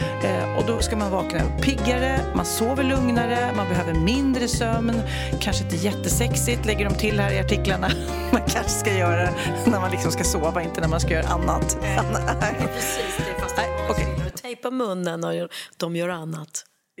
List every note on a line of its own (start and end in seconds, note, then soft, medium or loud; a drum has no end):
0.00 0.73 G#2 medium
0.00 0.18 D#3 soft
0.00 0.20 G3 medium
0.00 0.39 C4 medium
0.00 0.19 C4 medium
0.00 0.20 G4 medium
0.00 0.81 C5 loud
0.00 0.82 G#5 medium
0.00 high conga medium
0.00 maracas soft
0.19 0.98 D#3 medium
0.19 0.99 G#3 medium
0.19 0.98 C4 medium
0.19 0.99 D#4 medium
0.19 1.00 G#4 medium
0.19 high bongo medium
0.19 high conga soft
0.19 claves medium
0.19 maracas medium
0.40 0.79 D#4 medium
0.40 high bongo soft
0.40 high conga soft
0.40 maracas soft
0.60 high bongo soft
0.60 high conga medium
0.60 maracas medium
0.79 1.35 D#2 medium
0.79 1.01 F4 medium
0.79 1.18 C5 medium
0.79 1.01 D5 medium
0.79 high bongo soft
0.79 high conga soft
0.79 claves medium
0.79 maracas soft
0.99 1.39 D#4 medium
0.99 1.39 C5 medium
0.99 muted steel-string acoustic guitar stroke soft
0.99 high bongo medium
0.99 high conga soft
0.99 maracas medium
1.19 1.37 G#3 medium
1.19 1.38 C4 medium
1.19 1.57 D#4 medium
1.19 1.38 D#4 medium
1.19 1.38 G#4 medium
1.19 high bongo soft
1.19 high conga soft
1.19 maracas soft
1.38 2.31 C#2 medium
1.38 1.58 G#3 soft
1.38 1.58 C4 soft
1.38 1.58 D#4 medium
1.38 1.57 G#4 soft
1.38 high bongo medium
1.38 low bongo medium
1.38 high conga medium
1.38 claves medium
1.38 maracas medium
1.58 1.78 G#3 soft
1.58 1.78 C4 medium
1.58 1.78 D#4 medium
1.58 1.77 G#4 medium
1.58 1.77 C#5 medium
1.58 high conga medium
1.58 maracas soft
1.78 2.56 C#3 medium
1.78 2.56 F3 medium
1.78 2.56 G#3 medium
1.78 2.16 C#4 medium
1.78 2.56 C#4 medium
1.78 2.15 F4 medium
1.78 2.57 F4 medium
1.78 2.15 C#5 medium
1.78 high bongo medium
1.78 high conga soft
1.78 maracas medium
1.97 high conga soft
1.97 claves medium
1.97 maracas soft
2.17 2.38 G4 medium
2.17 2.36 G#4 medium
2.17 2.39 C#5 medium
2.17 high bongo medium
2.17 high conga medium
2.17 maracas medium
2.37 2.92 F2 medium
2.37 2.75 C#4 medium
2.37 2.76 G#4 medium
2.37 2.76 F5 medium
2.37 maracas soft
2.56 muted steel-string acoustic guitar stroke medium
2.56 high bongo medium
2.56 high conga soft
2.56 claves medium
2.56 maracas medium
2.76 2.95 F3 medium
2.76 2.95 G#3 medium
2.76 2.96 C#4 medium
2.76 2.95 F4 medium
2.76 3.15 G#4 medium
2.76 2.98 C5 medium
2.76 2.96 G#5 medium
2.76 high conga soft
2.76 maracas soft
2.95 3.88 G2 medium
2.95 3.15 F3 soft
2.95 3.15 G#3 medium
2.95 3.15 C#4 medium
2.95 3.14 F4 medium
2.95 3.17 C#5 medium
2.95 3.17 G#5 medium
2.95 high bongo medium
2.95 low bongo medium
2.95 high conga medium
2.95 maracas medium
3.15 3.35 F3 medium
3.15 3.35 G#3 medium
3.15 3.54 B3 medium
3.15 3.35 C#4 medium
3.15 3.34 F4 medium
3.15 4.34 B4 loud
3.15 4.34 G5 medium
3.15 high conga medium
3.15 maracas soft
3.35 4.13 B2 medium
3.35 4.13 D3 medium
3.35 4.14 G3 medium
3.35 4.14 B3 medium
3.35 4.14 G4 medium
3.35 high bongo medium
3.35 high conga soft
3.35 claves medium
3.35 maracas medium
3.55 3.93 D4 medium
3.55 high bongo soft
3.55 high conga soft
3.55 maracas soft
3.75 high bongo medium
3.75 high conga medium
3.75 maracas medium
3.94 4.49 D2 medium
3.94 4.33 B4 medium
3.94 high bongo soft
3.94 high conga soft
3.94 claves medium
3.94 maracas soft
4.14 muted steel-string acoustic guitar stroke soft
4.14 high bongo medium
4.14 high conga soft
4.14 maracas medium
4.33 4.52 D3 medium
4.33 4.52 G3 medium
4.33 4.53 B3 medium
4.33 4.72 D4 medium
4.33 4.52 G4 medium
4.33 high bongo medium
4.33 high conga soft
4.33 maracas soft
4.53 5.46 C2 medium
4.53 4.72 D3 soft
4.53 4.72 G3 medium
4.53 4.72 B3 medium
4.53 4.71 G4 medium
4.53 high conga medium
4.53 claves medium
4.53 maracas medium
4.60 low bongo medium
4.73 4.93 D3 medium
4.73 4.92 G3 soft
4.73 4.92 B3 medium
4.73 4.92 G4 medium
4.73 4.92 C5 medium
4.73 low bongo medium
4.73 high conga medium
4.73 maracas soft
4.92 5.71 C3 medium
4.92 5.71 G3 medium
4.92 5.31 C4 medium
4.92 5.72 C4 medium
4.92 5.71 D4 medium
4.92 5.71 G4 medium
4.92 high bongo medium
4.92 high conga soft
4.92 maracas medium
5.13 high conga soft
5.13 claves medium
5.13 maracas soft
5.32 5.52 C5 medium
5.32 high bongo medium
5.32 high conga loud
5.32 maracas medium
5.51 6.07 G2 medium
5.51 5.90 C4 medium
5.51 maracas soft
5.71 muted steel-string acoustic guitar stroke medium
5.71 high bongo medium
5.71 high conga soft
5.71 claves medium
5.71 maracas medium
5.91 6.10 G3 medium
5.91 6.10 C4 medium
5.91 6.10 D4 medium
5.91 6.10 G4 medium
5.91 6.30 C5 medium
5.91 high conga soft
5.91 maracas soft
6.11 7.03 C2 medium
6.11 6.30 G3 medium
6.11 6.30 C4 soft
6.11 6.30 D4 medium
6.11 6.29 G4 medium
6.11 high bongo medium
6.11 low bongo medium
6.11 high conga medium
6.11 maracas medium
6.30 6.50 G3 medium
6.30 6.69 C4 medium
6.30 6.50 C4 medium
6.30 6.50 D4 medium
6.30 6.49 G4 medium
6.30 high conga medium
6.30 maracas soft
6.50 7.28 C3 medium
6.50 7.28 D#3 medium
6.50 7.29 G#3 medium
6.50 7.29 C4 medium
6.50 7.30 F4 medium
6.50 high bongo medium
6.50 high conga soft
6.50 claves medium
6.50 maracas medium
6.70 7.08 D#4 medium
6.70 high bongo soft
6.70 high conga soft
6.70 maracas soft
6.90 high bongo medium
6.90 high conga loud
6.90 maracas medium
7.09 7.64 C2 medium
7.09 7.48 C5 medium
7.09 high bongo soft
7.09 high conga soft
7.09 claves medium
7.09 maracas soft
7.29 muted steel-string acoustic guitar stroke medium
7.29 high bongo medium
7.29 high conga soft
7.29 maracas medium
7.49 7.67 D#3 medium
7.49 7.68 G#3 medium
7.49 7.68 C4 medium
7.49 7.87 D#4 medium
7.49 7.68 F4 medium
7.49 high bongo soft
7.49 high conga soft
7.49 maracas soft
7.68 8.61 D2 medium
7.68 7.87 D#3 soft
7.68 7.88 G#3 soft
7.68 7.88 C4 medium
7.68 7.87 F4 medium
7.68 high bongo medium
7.68 low bongo medium
7.68 high conga medium
7.68 claves medium
7.68 maracas medium
7.88 8.07 D#3 medium
7.88 8.08 G#3 medium
7.88 8.07 C4 medium
7.88 8.07 F4 medium
7.88 8.07 D5 medium
7.88 high conga medium
7.88 maracas soft
8.08 8.85 D3 medium
8.08 8.86 G#3 medium
8.08 8.46 D4 medium
8.08 8.87 D4 medium
8.08 8.48 F4 medium
8.08 8.86 F4 medium
8.08 8.47 D5 medium
8.08 high bongo medium
8.08 high conga soft
8.08 maracas medium
8.28 high conga soft
8.28 claves medium
8.28 maracas soft
8.46 8.67 G4 medium
8.46 8.66 G#4 medium
8.46 8.68 D5 medium
8.46 high bongo medium
8.46 high conga loud
8.46 maracas medium
8.66 9.22 G#2 medium
8.66 9.05 D4 medium
8.66 9.25 G#4 medium
8.66 9.26 F5 medium
8.66 maracas soft
8.86 muted steel-string acoustic guitar stroke medium
8.86 high bongo medium
8.86 high conga soft
8.86 claves medium
8.86 maracas medium
9.06 9.25 G#3 medium
9.06 9.26 D4 medium
9.06 9.25 F4 medium
9.06 9.44 G#4 medium
9.06 high conga soft
9.06 maracas soft
9.24 10.18 G2 medium
9.24 9.45 D3 medium
9.24 9.45 G#3 medium
9.24 9.45 D4 soft
9.24 9.44 F4 medium
9.24 9.46 C5 loud
9.24 9.46 G#5 medium
9.24 high bongo medium
9.24 low bongo medium
9.24 high conga medium
9.24 maracas medium
9.44 9.65 G#3 soft
9.44 9.83 B3 medium
9.44 9.65 D4 medium
9.44 9.64 F4 medium
9.44 11.02 B4 medium
9.44 11.03 G5 medium
9.44 high conga medium
9.44 maracas soft
9.65 10.42 B2 medium
9.65 10.43 D3 medium
9.65 10.43 G3 medium
9.65 10.43 B3 medium
9.65 10.43 G4 medium
9.65 high bongo medium
9.65 high conga soft
9.65 claves medium
9.65 maracas medium
9.85 10.23 D4 medium
9.85 high bongo soft
9.85 high conga soft
9.85 maracas soft
10.04 high bongo medium
10.04 high conga medium
10.04 maracas medium
10.24 10.79 D2 medium
10.24 10.62 B4 medium
10.24 high bongo medium
10.24 high conga soft
10.24 claves medium
10.24 maracas soft
10.44 muted steel-string acoustic guitar stroke soft
10.44 low bongo loud
10.44 high conga soft
10.44 maracas medium
10.63 10.81 D3 medium
10.63 10.82 G3 medium
10.63 10.82 B3 medium
10.63 11.02 D4 medium
10.63 10.82 G4 medium
10.63 high conga soft
10.63 maracas soft
10.82 11.76 C2 medium
10.82 11.02 D3 medium
10.82 11.02 G3 soft
10.82 11.02 B3 soft
10.82 11.02 G4 medium
10.82 low bongo medium
10.82 high conga medium
10.82 claves medium
10.82 maracas medium
11.03 11.22 D3 soft
11.03 11.22 G3 medium
11.03 11.22 B3 medium
11.03 11.22 G4 medium
11.03 11.22 C5 medium
11.03 low bongo medium
11.03 high conga medium
11.03 maracas soft
11.22 11.61 C4 medium
11.22 11.98 D#4 medium
11.22 11.97 C5 medium
11.22 high bongo medium
11.22 high conga soft
11.22 maracas medium
11.42 high conga soft
11.42 claves medium
11.42 maracas soft
11.62 11.81 G4 medium
11.62 high bongo medium
11.62 high conga loud
11.62 maracas medium
11.81 12.36 C2 medium
11.81 12.20 C4 medium
11.81 maracas soft
12.01 12.41 F4 medium
12.01 12.41 C5 medium
12.01 high bongo medium
12.01 high conga soft
12.01 claves medium
12.01 maracas medium
12.21 12.59 G4 medium
12.21 high conga soft
12.21 maracas soft
12.40 13.33 G#1 medium
12.40 13.20 G4 medium
12.40 13.19 D#5 medium
12.40 high bongo medium
12.40 low bongo medium
12.40 high conga medium
12.40 maracas medium
12.60 12.98 C4 medium
12.60 high conga medium
12.60 maracas soft
12.80 high bongo medium
12.80 high conga soft
12.80 claves medium
12.80 maracas medium
12.99 13.38 D#4 medium
12.99 high bongo soft
12.99 high conga soft
12.99 maracas soft
13.18 13.60 B4 medium
13.18 13.57 G#5 medium
13.18 high bongo medium
13.18 high conga medium
13.18 maracas medium
13.38 13.94 D#2 medium
13.38 13.77 C5 medium
13.38 high bongo soft
13.38 high conga soft
13.38 claves medium
13.38 maracas soft
13.57 14.17 C5 loud
13.57 14.07 G#5 medium
13.57 high bongo medium
13.57 high conga soft
13.57 maracas medium
13.78 14.16 D#4 medium
13.78 high bongo soft
13.78 high conga soft
13.78 maracas soft
13.97 14.30 C#2 medium
13.97 high bongo medium
13.97 low bongo medium
13.97 high conga medium
13.97 claves medium
13.97 maracas medium
14.18 14.30 C#5 medium
14.18 high conga medium
14.18 maracas soft